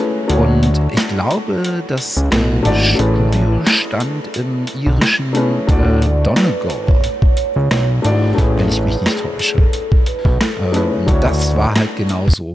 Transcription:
0.00 0.26 A3 medium
0.00 0.26 C#4 medium
0.00 0.27 E4 medium
0.00 0.27 G#4 medium
0.00 0.28 B4 medium
0.28 0.88 D2 loud
0.28 1.53 A3 medium
0.28 1.54 D4 medium
0.28 1.54 E4 medium
0.28 1.55 F#4 medium
0.28 closed hi-hat loud
0.32 1.55 C#5 medium
0.63 closed hi-hat medium
0.97 cross-stick medium
0.97 snare loud
0.97 closed hi-hat medium
1.31 closed hi-hat medium
1.65 closed hi-hat medium
1.98 closed hi-hat medium
2.17 2.30 C#2 medium
2.32 2.61 B1 medium
2.32 cross-stick medium
2.32 snare loud
2.32 closed hi-hat medium
2.63 2.95 G#1 medium
2.63 2.94 A3 medium
2.63 2.96 D4 medium
2.63 2.96 E4 medium
2.63 2.97 F#4 medium
2.63 closed hi-hat medium
2.67 2.97 D5 loud
2.95 4.22 A3 medium
2.95 4.23 C#4 medium
2.95 4.23 E4 medium
2.95 4.24 G#4 medium
2.95 closed hi-hat loud
2.99 3.58 A1 loud
2.99 4.24 B4 medium
3.33 closed hi-hat medium
3.67 cross-stick medium
3.67 snare loud
3.67 closed hi-hat medium
4.00 closed hi-hat medium
4.34 closed hi-hat medium
4.67 closed hi-hat medium
4.86 4.99 B1 medium
5.01 cross-stick medium
5.01 snare loud
5.01 closed hi-hat medium
5.33 5.65 A3 medium
5.33 5.66 C#4 medium
5.33 5.66 E4 medium
5.33 5.67 G#4 medium
5.33 5.67 B4 medium
5.33 closed hi-hat medium
5.67 6.27 D2 loud
5.67 6.93 A3 medium
5.67 6.93 D4 medium
5.67 6.94 E4 medium
5.67 6.94 F#4 medium
5.67 kick loud
5.67 closed hi-hat loud
5.71 6.95 D5 loud
6.02 6.32 D5 medium
6.02 closed hi-hat medium
6.36 6.86 B4 medium
6.36 cross-stick medium
6.36 snare loud
6.36 closed hi-hat loud
6.70 closed hi-hat medium
6.87 7.34 C#5 medium
6.87 kick medium
7.04 closed hi-hat medium
7.22 kick medium
7.36 7.86 C#5 medium
7.36 closed hi-hat medium
7.56 7.69 C#2 medium
7.71 8.00 B1 medium
7.71 cross-stick medium
7.71 snare loud
7.71 closed hi-hat medium
8.02 8.34 G#1 medium
8.02 8.33 A3 medium
8.02 8.35 D4 medium
8.02 8.35 E4 medium
8.02 8.36 F#4 medium
8.02 8.37 D5 loud
8.02 closed hi-hat medium
8.35 8.97 A1 loud
8.35 9.61 A3 medium
8.35 9.62 C#4 medium
8.35 9.62 E4 medium
8.35 9.63 G#4 medium
8.35 kick loud
8.35 closed hi-hat loud
8.39 9.63 B4 medium
8.57 snare soft
8.72 9.03 B4 medium
8.72 closed hi-hat medium
9.06 9.55 G#4 medium
9.06 cross-stick medium
9.06 snare loud
9.06 closed hi-hat medium
9.39 closed hi-hat medium
9.58 10.05 A4 medium
9.58 kick medium
9.73 closed hi-hat medium
9.92 kick medium
10.06 10.38 B4 medium
10.06 closed hi-hat medium
10.25 10.39 B1 medium
10.25 kick loud
10.41 10.71 A4 medium
10.41 cross-stick loud
10.41 snare loud
10.41 closed hi-hat medium
10.72 11.04 A3 medium
10.72 11.05 C#4 medium
10.72 11.05 E4 medium
10.72 11.06 G#4 medium
10.72 11.06 B4 medium
10.72 closed hi-hat medium
11.06 11.66 D2 loud
11.06 12.32 A3 medium
11.06 12.33 D4 medium
11.06 12.33 E4 medium
11.06 12.34 F#4 medium
11.06 kick loud
11.06 closed hi-hat loud
11.11 12.34 C#5 loud
11.41 closed hi-hat medium
11.76 cross-stick medium
11.76 snare loud
11.76 closed hi-hat loud
12.09 closed hi-hat medium
12.28 kick medium

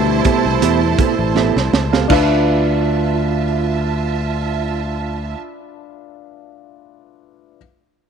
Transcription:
0.00 0.20 D2 medium
0.00 2.12 B2 soft
0.00 2.11 G3 medium
0.00 2.12 A3 soft
0.00 2.06 E4 medium
0.00 2.12 E4 medium
0.00 1.31 A4 medium
0.00 2.11 B4 medium
0.00 2.07 C5 medium
0.00 2.12 D5 loud
0.00 2.06 A5 medium
0.08 muted clean electric guitar stroke soft
0.24 0.44 B3 medium
0.24 0.44 G4 medium
0.24 0.44 A4 medium
0.24 0.44 E5 medium
0.24 kick medium
0.24 closed hi-hat medium
0.45 0.60 C2 medium
0.45 muted clean electric guitar stroke soft
0.62 0.94 E2 medium
0.62 0.81 B3 medium
0.62 0.81 G4 medium
0.62 0.81 A4 medium
0.62 0.81 E5 medium
0.62 closed hi-hat medium
0.82 muted clean electric guitar stroke soft
0.99 1.14 B3 soft
0.99 1.14 G4 medium
0.99 1.14 A4 medium
0.99 1.14 E5 medium
0.99 muted fingered electric bass stroke soft
0.99 kick medium
0.99 closed hi-hat medium
1.19 1.51 A1 medium
1.19 muted clean electric guitar stroke soft
1.36 1.55 B3 medium
1.36 1.55 G4 medium
1.36 1.55 A4 medium
1.36 1.56 E5 medium
1.36 snare medium
1.56 1.71 C2 medium
1.56 snare medium
1.73 2.05 C#2 medium
1.73 muted clean electric guitar stroke soft
1.73 snare medium
1.93 2.06 B3 soft
1.93 2.06 G4 soft
1.93 2.06 A4 soft
1.93 2.06 F5 soft
1.93 snare medium
2.08 5.34 D2 medium
2.08 5.31 D4 medium
2.08 5.59 D4 medium
2.08 5.33 F4 medium
2.08 5.34 F4 medium
2.08 5.61 F4 medium
2.08 5.34 B4 medium
2.08 5.34 E5 medium
2.08 5.34 A5 medium
2.08 kick loud
2.08 crash medium
2.12 5.62 B4 medium
2.12 5.36 E5 medium
2.12 5.64 E5 medium

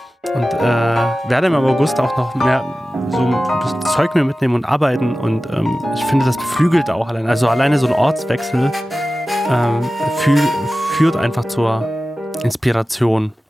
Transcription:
0.24 0.41 F4 medium
0.24 0.41 C5 medium
0.24 0.41 C#5 medium
0.24 0.41 F5 medium
0.42 0.60 G4 medium
0.42 0.60 C#5 medium
0.42 0.60 D#5 medium
0.42 0.59 G5 medium
0.59 0.83 D#3 medium
0.59 0.84 G3 soft
0.59 0.84 C#4 medium
0.59 0.93 A#4 medium
0.59 0.93 F5 medium
0.59 0.93 G5 medium
0.59 0.93 A#5 medium
0.96 1.46 C#5 medium
0.96 1.46 G5 medium
0.96 1.46 A#5 medium
0.96 1.46 C#6 loud
1.49 2.01 A#2 medium
1.49 2.01 G#3 medium
1.49 2.02 D4 medium
1.68 1.86 G4 medium
1.68 1.86 C5 medium
1.68 1.85 D5 medium
1.68 1.86 G5 medium
1.86 2.04 G#4 medium
1.86 2.04 D5 medium
1.86 2.04 F5 medium
1.86 2.03 G#5 medium
2.04 2.38 C5 medium
2.04 2.38 G5 medium
2.04 2.38 G#5 medium
2.04 2.38 C6 medium
2.40 2.91 D5 medium
2.40 2.91 G#5 medium
2.40 2.91 A#5 medium
2.40 2.91 D6 loud
2.94 3.65 G#2 medium
2.94 3.65 F#3 medium
2.94 3.66 C4 medium
3.13 3.31 A#4 medium
3.13 3.31 F5 medium
3.13 3.30 F#5 medium
3.13 3.30 A#5 medium
3.31 3.49 C5 medium
3.31 3.49 F#5 medium
3.31 3.49 G#5 medium
3.31 3.48 C6 loud
3.49 3.83 D#5 medium
3.49 3.83 A#5 medium
3.49 3.83 C6 medium
3.49 3.82 D#6 loud
3.66 3.83 G#2 medium
3.66 3.83 F#3 soft
3.66 3.83 C4 medium
3.85 4.36 D#5 medium
3.85 4.36 A#5 medium
3.85 4.36 C6 medium
3.85 4.35 D#6 loud
4.92 5.79 D#3 medium
4.92 5.79 G3 medium
4.92 5.80 C#4 medium
5.66 5.83 A#5 loud
5.83 7.24 A#2 medium
5.83 7.24 G#3 medium
5.83 7.24 D4 medium
5.83 6.01 G#5 medium
6.01 6.19 A5 loud
6.20 6.37 A#5 medium
6.38 6.55 C6 medium
6.52 6.54 C#6 medium
6.56 6.73 D6 loud
6.74 6.85 G#5 loud
7.28 7.58 D#3 medium
7.28 7.58 D#4 medium
7.28 7.58 D#5 medium
7.48 7.80 F5 medium
7.64 7.94 G3 medium
7.64 7.94 G4 medium
7.64 7.94 A#4 medium
7.84 8.17 D#5 medium
8.01 8.15 D#3 medium
8.01 8.15 D#4 medium
8.01 8.16 D#5 medium
8.18 8.48 G3 medium
8.18 8.48 G4 medium
8.18 8.48 A#4 medium
8.38 8.57 F5 medium
8.54 8.84 G3 medium
8.54 8.84 G4 medium
8.54 8.84 A#4 medium
8.54 8.72 G5 medium
8.73 8.79 G5 loud
8.91 9.20 D#3 medium
8.91 9.20 D#4 medium
8.91 9.21 D#5 medium
8.91 9.24 F5 medium
9.27 9.42 G3 medium
9.27 9.42 G4 medium
9.27 9.42 A#4 medium
9.27 9.47 G#5 loud
9.45 9.60 D#3 medium
9.45 9.60 D#4 medium
9.45 9.60 D#5 medium
9.45 9.65 A#5 loud
9.63 9.92 G3 medium
9.63 9.93 G4 medium
9.63 9.93 A#4 medium
9.63 9.81 G#5 medium
9.82 10.19 A#5 medium
9.99 10.14 D#3 medium
9.99 10.14 D#4 medium
9.99 10.15 D#5 medium
10.17 10.47 D#3 medium
10.17 10.47 D#4 medium
10.17 10.47 D#5 medium
10.17 10.35 C6 loud
10.36 10.74 A#5 loud
10.53 10.83 G3 medium
10.53 10.83 G4 medium
10.53 10.83 A#4 medium
10.72 11.26 C#6 loud
10.89 11.04 D#3 medium
10.89 11.05 D#4 medium
10.89 11.05 D#5 medium
11.08 11.37 G3 medium
11.08 11.38 G4 medium
11.08 11.38 A#4 medium
11.44 11.74 G3 medium
11.44 11.74 G4 medium
11.44 11.74 A#4 medium
11.80 12.10 D#3 medium
11.80 12.10 D#4 medium
11.80 12.10 D#5 medium
12.17 12.31 G3 medium
12.17 12.31 G4 medium
12.17 12.31 A#4 medium
12.34 12.49 D#3 medium
12.34 12.49 D#4 medium
12.34 12.49 D#5 medium

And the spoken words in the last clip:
und äh, werde im August auch noch mehr so ein bisschen Zeug mir mitnehmen und arbeiten und ähm, ich finde, das beflügelt auch allein. Also alleine so ein Ortswechsel ähm, fühl, führt einfach zur Inspiration